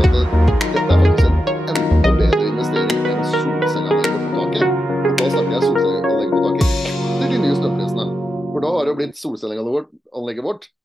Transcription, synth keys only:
\new Staff \with { instrumentName = "Synth keys" } { \time 4/4 \key fis \major \tempo 4 = 105 <fis dis' eis' ais'>8 <fis dis' eis' ais'>8 <fis dis' eis' ais'>8 <fis dis' eis' gis'>8 <fis dis' eis' ais'>8 <fis dis' eis' ais'>8 <fis dis' eis' ais'>8 <fis b dis' ais'>8~ | <fis b dis' ais'>8 <fis b dis' ais'>8 <fis b dis' fis'>8 <fis b dis' ais'>8 <fis b dis' ais'>8 <fis b dis' ais'>8 <fis b dis' ais'>8 <fis cis' eis' ais'>8~ | <fis cis' eis' ais'>8 <fis cis' eis' ais'>8 <fis cis' eis' ais'>8 <fis cis' eis' ais'>8 <fis cis' eis' ais'>8 <fis cis' eis' ais'>8 <fis cis' eis' ais'>8 <fis cis' eis' ais'>8~ | <fis cis' eis' ais'>1 | }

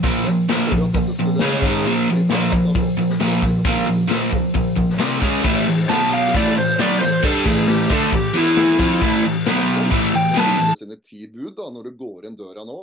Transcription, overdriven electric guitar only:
\new Staff \with { instrumentName = "Overdriven electric guitar" } { \clef bass \time 4/4 \key bes \lydian \tempo 4 = 134 <bes, f bes>8 <bes, f>8 <bes, f bes>8 <bes, f>8 <bes, f>8 <bes, f>8 <cis gis cis'>8 <gis, dis gis>8 | <bes, f bes>8 <bes, f>8 <bes, f bes>8 <bes, f>8 <bes, f>8 <bes, f>8 <bes, f bes>8 <bes, f>8 | <bes, f bes>8 <bes, f>8 <bes, f bes>8 <bes, f>8 <bes, f>8 <bes, f>8 <c g c'>8 <cis gis cis'>8 | <a, e a>8 <a, e>8 <b, fis b>4 <a, e a>8 <a, e>8 <b, fis b>8 <a, e>8 |
<g d' g'>8 <a, e a>4 <d a d'>8 <a, e>8 <e b e'>4 <f c' f'>8 | <a, e a>8 <a, e>8 <b, fis b>4 <a, e a>8 <a, e>8 <b, fis b>8 <a, e>8 | }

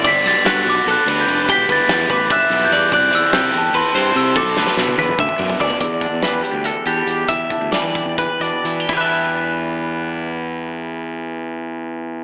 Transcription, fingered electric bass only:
\new Staff \with { instrumentName = "Fingered electric bass" } { \clef bass \time 7/8 \key e \minor \tempo 4 = 145 g,,8 b,,16 r16 g,8 b,,8 b,,16 r16 d,8 f,,8 | e,,8 g,,16 r16 e,8 a,,8 g,,16 r16 b,,8 e,8 | c,8 e,16 r16 c8 e,8 e,16 r16 g,8 c8 | b,,8 d,16 r16 b,8 e,8 d,16 r16 fis,8 d,16 r16 |
e,8. e,16 r16 e,16 r16 d,8 r16 e,8 e,8 | e,8 r16 d,16 r16 e8 e,8 r16 e,16 r16 e8 | e,2.~ e,8~ | e,2.~ e,8 | }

